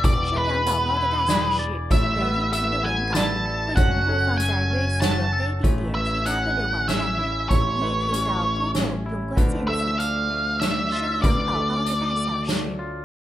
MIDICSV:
0, 0, Header, 1, 7, 480
1, 0, Start_track
1, 0, Key_signature, 3, "major"
1, 0, Tempo, 621762
1, 36, Time_signature, 3, 2, 24, 8
1, 10067, End_track
2, 0, Start_track
2, 0, Title_t, "Lead electric guitar"
2, 0, Program_c, 0, 29
2, 39, Note_on_c, 0, 74, 76
2, 280, Note_on_c, 0, 71, 55
2, 284, Note_off_c, 0, 74, 0
2, 1206, Note_off_c, 0, 71, 0
2, 1480, Note_on_c, 0, 76, 65
2, 1926, Note_off_c, 0, 76, 0
2, 1952, Note_on_c, 0, 76, 80
2, 2195, Note_on_c, 0, 80, 81
2, 2200, Note_off_c, 0, 76, 0
2, 2419, Note_off_c, 0, 80, 0
2, 2422, Note_on_c, 0, 81, 83
2, 2877, Note_off_c, 0, 81, 0
2, 2901, Note_on_c, 0, 78, 81
2, 3356, Note_off_c, 0, 78, 0
2, 3379, Note_on_c, 0, 80, 86
2, 3862, Note_off_c, 0, 80, 0
2, 3866, Note_on_c, 0, 81, 75
2, 4204, Note_off_c, 0, 81, 0
2, 4592, Note_on_c, 0, 76, 60
2, 4833, Note_on_c, 0, 78, 80
2, 4840, Note_off_c, 0, 76, 0
2, 5311, Note_on_c, 0, 76, 70
2, 5327, Note_off_c, 0, 78, 0
2, 5781, Note_off_c, 0, 76, 0
2, 5784, Note_on_c, 0, 73, 58
2, 6718, Note_off_c, 0, 73, 0
2, 7473, Note_on_c, 0, 76, 70
2, 7708, Note_on_c, 0, 77, 78
2, 7721, Note_off_c, 0, 76, 0
2, 8181, Note_on_c, 0, 76, 70
2, 8206, Note_off_c, 0, 77, 0
2, 8660, Note_off_c, 0, 76, 0
2, 8663, Note_on_c, 0, 74, 66
2, 9600, Note_off_c, 0, 74, 0
2, 10067, End_track
3, 0, Start_track
3, 0, Title_t, "Felt piano"
3, 0, Program_c, 1, 0
3, 32, Note_on_c, 1, 85, 75
3, 271, Note_on_c, 1, 71, 61
3, 274, Note_off_c, 1, 85, 0
3, 753, Note_off_c, 1, 71, 0
3, 989, Note_on_c, 1, 74, 64
3, 1472, Note_off_c, 1, 74, 0
3, 1472, Note_on_c, 1, 73, 73
3, 1713, Note_off_c, 1, 73, 0
3, 1714, Note_on_c, 1, 71, 69
3, 2194, Note_off_c, 1, 71, 0
3, 2433, Note_on_c, 1, 74, 70
3, 2913, Note_off_c, 1, 74, 0
3, 2916, Note_on_c, 1, 73, 73
3, 3154, Note_on_c, 1, 69, 59
3, 3155, Note_off_c, 1, 73, 0
3, 3634, Note_off_c, 1, 69, 0
3, 3873, Note_on_c, 1, 73, 71
3, 4340, Note_off_c, 1, 73, 0
3, 4352, Note_on_c, 1, 73, 60
3, 4591, Note_on_c, 1, 71, 54
3, 4592, Note_off_c, 1, 73, 0
3, 5072, Note_off_c, 1, 71, 0
3, 5319, Note_on_c, 1, 73, 55
3, 5782, Note_off_c, 1, 73, 0
3, 5793, Note_on_c, 1, 73, 69
3, 6034, Note_off_c, 1, 73, 0
3, 6034, Note_on_c, 1, 71, 60
3, 6514, Note_off_c, 1, 71, 0
3, 6754, Note_on_c, 1, 73, 61
3, 7229, Note_on_c, 1, 71, 66
3, 7234, Note_off_c, 1, 73, 0
3, 7472, Note_off_c, 1, 71, 0
3, 7474, Note_on_c, 1, 69, 57
3, 7955, Note_off_c, 1, 69, 0
3, 8193, Note_on_c, 1, 73, 59
3, 8673, Note_on_c, 1, 71, 60
3, 8675, Note_off_c, 1, 73, 0
3, 8914, Note_off_c, 1, 71, 0
3, 8915, Note_on_c, 1, 69, 57
3, 9396, Note_off_c, 1, 69, 0
3, 9637, Note_on_c, 1, 73, 55
3, 10067, Note_off_c, 1, 73, 0
3, 10067, End_track
4, 0, Start_track
4, 0, Title_t, "Clean electric guitar"
4, 0, Program_c, 2, 27
4, 0, Note_on_c, 2, 59, 56
4, 0, Note_on_c, 2, 64, 56
4, 0, Note_on_c, 2, 68, 56
4, 0, Note_on_c, 2, 74, 63
4, 28, Note_on_c, 2, 52, 62
4, 270, Note_on_c, 2, 56, 54
4, 508, Note_off_c, 2, 59, 0
4, 511, Note_on_c, 2, 59, 61
4, 746, Note_off_c, 2, 64, 0
4, 749, Note_on_c, 2, 64, 60
4, 753, Note_off_c, 2, 68, 0
4, 990, Note_on_c, 2, 68, 56
4, 991, Note_off_c, 2, 74, 0
4, 1228, Note_on_c, 2, 74, 72
4, 1231, Note_off_c, 2, 52, 0
4, 1466, Note_off_c, 2, 56, 0
4, 1469, Note_on_c, 2, 57, 67
4, 1471, Note_off_c, 2, 74, 0
4, 1472, Note_off_c, 2, 59, 0
4, 1472, Note_off_c, 2, 64, 0
4, 1472, Note_off_c, 2, 68, 0
4, 1707, Note_on_c, 2, 59, 53
4, 1942, Note_off_c, 2, 57, 0
4, 1945, Note_on_c, 2, 57, 56
4, 2178, Note_off_c, 2, 59, 0
4, 2187, Note_on_c, 2, 59, 55
4, 2431, Note_on_c, 2, 64, 64
4, 2668, Note_on_c, 2, 69, 62
4, 2907, Note_off_c, 2, 57, 0
4, 2910, Note_off_c, 2, 59, 0
4, 2910, Note_on_c, 2, 54, 74
4, 2912, Note_off_c, 2, 64, 0
4, 3154, Note_on_c, 2, 61, 58
4, 3385, Note_off_c, 2, 54, 0
4, 3394, Note_on_c, 2, 54, 58
4, 3624, Note_off_c, 2, 61, 0
4, 3633, Note_on_c, 2, 61, 61
4, 3872, Note_on_c, 2, 66, 60
4, 4110, Note_off_c, 2, 69, 0
4, 4113, Note_on_c, 2, 69, 65
4, 4350, Note_off_c, 2, 54, 0
4, 4353, Note_off_c, 2, 61, 0
4, 4353, Note_off_c, 2, 66, 0
4, 4353, Note_off_c, 2, 69, 0
4, 4353, Note_on_c, 2, 57, 60
4, 4592, Note_off_c, 2, 57, 0
4, 4595, Note_on_c, 2, 57, 48
4, 4831, Note_on_c, 2, 61, 50
4, 5068, Note_off_c, 2, 57, 0
4, 5071, Note_on_c, 2, 57, 57
4, 5303, Note_off_c, 2, 61, 0
4, 5312, Note_on_c, 2, 61, 56
4, 5551, Note_on_c, 2, 64, 57
4, 5788, Note_off_c, 2, 57, 0
4, 5791, Note_on_c, 2, 57, 64
4, 6029, Note_off_c, 2, 57, 0
4, 6032, Note_on_c, 2, 57, 53
4, 6261, Note_off_c, 2, 61, 0
4, 6270, Note_on_c, 2, 61, 51
4, 6507, Note_off_c, 2, 57, 0
4, 6511, Note_on_c, 2, 57, 53
4, 6745, Note_off_c, 2, 61, 0
4, 6753, Note_off_c, 2, 64, 0
4, 6754, Note_on_c, 2, 61, 52
4, 6994, Note_on_c, 2, 64, 61
4, 7230, Note_on_c, 2, 50, 70
4, 7234, Note_off_c, 2, 64, 0
4, 7235, Note_off_c, 2, 61, 0
4, 7474, Note_off_c, 2, 57, 0
4, 7477, Note_on_c, 2, 57, 52
4, 7711, Note_on_c, 2, 62, 50
4, 7952, Note_off_c, 2, 57, 0
4, 7955, Note_on_c, 2, 57, 56
4, 8183, Note_off_c, 2, 62, 0
4, 8193, Note_on_c, 2, 62, 60
4, 8432, Note_on_c, 2, 65, 60
4, 8433, Note_off_c, 2, 50, 0
4, 8674, Note_on_c, 2, 50, 66
4, 8908, Note_off_c, 2, 57, 0
4, 8911, Note_on_c, 2, 57, 50
4, 9144, Note_off_c, 2, 62, 0
4, 9153, Note_on_c, 2, 62, 49
4, 9391, Note_off_c, 2, 57, 0
4, 9394, Note_on_c, 2, 57, 54
4, 9623, Note_off_c, 2, 62, 0
4, 9633, Note_on_c, 2, 62, 50
4, 9635, Note_off_c, 2, 65, 0
4, 9874, Note_on_c, 2, 65, 55
4, 9876, Note_off_c, 2, 50, 0
4, 10067, Note_off_c, 2, 57, 0
4, 10067, Note_off_c, 2, 62, 0
4, 10067, Note_off_c, 2, 65, 0
4, 10067, End_track
5, 0, Start_track
5, 0, Title_t, "Pedal steel guitar"
5, 0, Program_c, 3, 26
5, 0, Note_on_c, 3, 52, 54
5, 0, Note_on_c, 3, 59, 50
5, 0, Note_on_c, 3, 62, 44
5, 0, Note_on_c, 3, 66, 55
5, 0, Note_on_c, 3, 68, 53
5, 1443, Note_off_c, 3, 66, 0
5, 1444, Note_off_c, 3, 52, 0
5, 1445, Note_off_c, 3, 62, 0
5, 1445, Note_off_c, 3, 68, 0
5, 1472, Note_on_c, 3, 57, 60
5, 1475, Note_on_c, 3, 64, 65
5, 2879, Note_off_c, 3, 59, 0
5, 2899, Note_off_c, 3, 64, 0
5, 2912, Note_on_c, 3, 61, 53
5, 2917, Note_on_c, 3, 66, 62
5, 4323, Note_off_c, 3, 57, 0
5, 4338, Note_off_c, 3, 61, 0
5, 4339, Note_off_c, 3, 66, 0
5, 4346, Note_on_c, 3, 57, 41
5, 4348, Note_on_c, 3, 61, 52
5, 7203, Note_off_c, 3, 61, 0
5, 7234, Note_on_c, 3, 53, 52
5, 7238, Note_on_c, 3, 62, 58
5, 10067, Note_off_c, 3, 53, 0
5, 10067, Note_off_c, 3, 57, 0
5, 10067, Note_off_c, 3, 62, 0
5, 10067, End_track
6, 0, Start_track
6, 0, Title_t, "Picked electric bass"
6, 0, Program_c, 4, 34
6, 32, Note_on_c, 4, 28, 62
6, 1444, Note_off_c, 4, 28, 0
6, 1474, Note_on_c, 4, 33, 63
6, 2885, Note_off_c, 4, 33, 0
6, 2910, Note_on_c, 4, 30, 67
6, 4322, Note_off_c, 4, 30, 0
6, 4355, Note_on_c, 4, 33, 57
6, 5765, Note_off_c, 4, 33, 0
6, 5797, Note_on_c, 4, 33, 53
6, 7208, Note_off_c, 4, 33, 0
6, 7237, Note_on_c, 4, 38, 63
6, 8648, Note_off_c, 4, 38, 0
6, 8674, Note_on_c, 4, 38, 63
6, 10067, Note_off_c, 4, 38, 0
6, 10067, End_track
7, 0, Start_track
7, 0, Title_t, "Drums"
7, 30, Note_on_c, 9, 42, 54
7, 32, Note_on_c, 9, 36, 93
7, 108, Note_off_c, 9, 42, 0
7, 109, Note_off_c, 9, 36, 0
7, 512, Note_on_c, 9, 42, 49
7, 590, Note_off_c, 9, 42, 0
7, 993, Note_on_c, 9, 38, 68
7, 993, Note_on_c, 9, 42, 47
7, 1070, Note_off_c, 9, 38, 0
7, 1070, Note_off_c, 9, 42, 0
7, 1471, Note_on_c, 9, 42, 47
7, 1473, Note_on_c, 9, 36, 90
7, 1549, Note_off_c, 9, 42, 0
7, 1550, Note_off_c, 9, 36, 0
7, 1951, Note_on_c, 9, 42, 54
7, 2028, Note_off_c, 9, 42, 0
7, 2431, Note_on_c, 9, 38, 68
7, 2431, Note_on_c, 9, 42, 54
7, 2508, Note_off_c, 9, 38, 0
7, 2508, Note_off_c, 9, 42, 0
7, 2910, Note_on_c, 9, 42, 56
7, 2912, Note_on_c, 9, 36, 96
7, 2987, Note_off_c, 9, 42, 0
7, 2989, Note_off_c, 9, 36, 0
7, 3394, Note_on_c, 9, 42, 50
7, 3471, Note_off_c, 9, 42, 0
7, 3874, Note_on_c, 9, 38, 72
7, 3874, Note_on_c, 9, 42, 54
7, 3951, Note_off_c, 9, 38, 0
7, 3951, Note_off_c, 9, 42, 0
7, 4354, Note_on_c, 9, 36, 92
7, 4355, Note_on_c, 9, 42, 46
7, 4431, Note_off_c, 9, 36, 0
7, 4432, Note_off_c, 9, 42, 0
7, 4833, Note_on_c, 9, 42, 46
7, 4910, Note_off_c, 9, 42, 0
7, 5315, Note_on_c, 9, 38, 60
7, 5315, Note_on_c, 9, 42, 43
7, 5392, Note_off_c, 9, 38, 0
7, 5392, Note_off_c, 9, 42, 0
7, 5794, Note_on_c, 9, 42, 48
7, 5795, Note_on_c, 9, 36, 85
7, 5871, Note_off_c, 9, 42, 0
7, 5872, Note_off_c, 9, 36, 0
7, 6281, Note_on_c, 9, 42, 52
7, 6358, Note_off_c, 9, 42, 0
7, 6752, Note_on_c, 9, 38, 65
7, 6752, Note_on_c, 9, 42, 48
7, 6829, Note_off_c, 9, 38, 0
7, 6829, Note_off_c, 9, 42, 0
7, 7236, Note_on_c, 9, 36, 83
7, 7238, Note_on_c, 9, 42, 53
7, 7314, Note_off_c, 9, 36, 0
7, 7316, Note_off_c, 9, 42, 0
7, 7718, Note_on_c, 9, 42, 44
7, 7795, Note_off_c, 9, 42, 0
7, 8196, Note_on_c, 9, 38, 61
7, 8196, Note_on_c, 9, 42, 50
7, 8273, Note_off_c, 9, 38, 0
7, 8273, Note_off_c, 9, 42, 0
7, 8674, Note_on_c, 9, 42, 52
7, 8676, Note_on_c, 9, 36, 89
7, 8752, Note_off_c, 9, 42, 0
7, 8753, Note_off_c, 9, 36, 0
7, 9158, Note_on_c, 9, 42, 46
7, 9235, Note_off_c, 9, 42, 0
7, 9639, Note_on_c, 9, 38, 67
7, 9639, Note_on_c, 9, 42, 45
7, 9716, Note_off_c, 9, 38, 0
7, 9716, Note_off_c, 9, 42, 0
7, 10067, End_track
0, 0, End_of_file